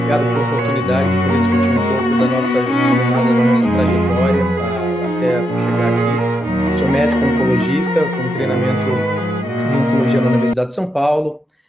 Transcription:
Already playing: A#2 F3 C#4 F#4
0.13 F#4
0.35 A#4
0.59 C#5
0.82 F#2 F#3 C#4
1.05 F#4
1.29 A#3 A#4
1.52 C#5
1.76 G#3 A#4
1.98 A#3 F#4
2.21 B3 C#4
2.45 F#4
2.69 B2 C#4 D#4
2.92 B3 F#4
3.16 A#3 A#4
3.38 B4
3.63 F2 G#3 D#4 G#4
3.87 F4
4.10 F#3 G#4
4.34 B4
4.57 F3 G#4
4.79 F4
5.04 D#4
5.28 F4
5.49 A#2 D4
5.74 F4
5.97 G#4
6.19 A#4
6.44 D#2 F#3 D#4 A#4
6.67 F#4
6.90 A#3 A#4
7.13 F#4
7.37 D#4
7.41 F#3
7.62 F#4
7.86 F3 A#4
8.13 F#4
8.37 G#2 D#3 F4 B4
8.63 G#4
8.89 B4
9.17 F3 G#4
9.46 A#2 A#3 F#4 D#5
9.73 A#4
10.00 F#4
10.26 A#4

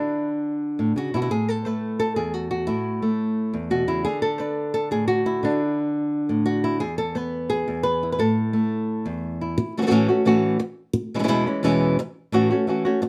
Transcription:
Already playing: D3 D4 E4 F#4
0.79 A2
0.96 C#3 F#4
1.14 B2 E4 F#4
1.22 E4
1.31 A2 G#4
1.48 A4
1.65 A3 B4
2.00 A4
2.16 E2 G#4
2.34 F#4
2.51 F#4
2.67 A2 E4
3.02 A3
3.53 E2
3.70 B2 F#4
3.88 C#3 E4
4.05 D3 G#4
4.22 A4
4.38 D4 B4
4.74 A4
4.91 A2 G#4
5.08 F#4
5.26 E4
5.43 D3 D4
6.29 A2
6.46 F#4
6.64 E4
6.80 E2 G#4
6.98 A4
7.15 B3 B4
7.50 G#4
7.68 E2
7.83 B4
8.03 E4
8.12 B4
8.19 A2 A4
8.53 A3
9.06 E2
9.41 E4
9.58 muted nylon-string guitar stroke
9.77 E3 A3 C#4 F#4
9.82 E3 A3 C#4 F#4
9.87 A2 E3 A3 C#4 F#4
9.91 E3 A3 C#4 F#4
10.08 A3 C#4 F#4
10.25 A2 E3 A3 C#4 F#4
10.59 muted nylon-string guitar stroke
10.93 muted nylon-string guitar stroke
11.14 B2 E3 G#3 C#4 E4
11.19 B2 E3 G#3 C#4 E4
11.23 B2 E3 G#3 C#4 E4
11.28 E2 B2 E3 G#3 C#4 E4
11.46 E3 G#3 C#4 E4
11.63 E2 B2 E3 G#3 C#4 E4
11.99 muted nylon-string guitar stroke
12.32 A2 E3 A3 C#4 F#4
12.50 A3 C#4 F#4
12.67 E3 A3 C#4 F#4
12.85 A3 C#4 F#4
13.02 muted nylon-string guitar stroke

